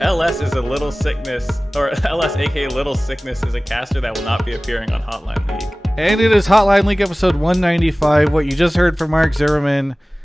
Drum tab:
HH |--o---o---o---o-|--o---o---o---o-|--o---o---o---o-|--o---o---o---o-|
SD |----r-------r---|----r-------r---|----r-------rr--|----r-------r---|
BD |o---o---o---o---|o---o---o---o---|o---o---o---o---|o---o---o---o---|

HH |--o---o---o---o-|
SD |----r-------rr--|
BD |o---o---o---o---|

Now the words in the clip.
LS is a little sickness, or LS, aka Little Sickness, is a caster that will not be appearing on Hotline League. And it is Hotline League episode 195. What you just heard from Mark Zimmerman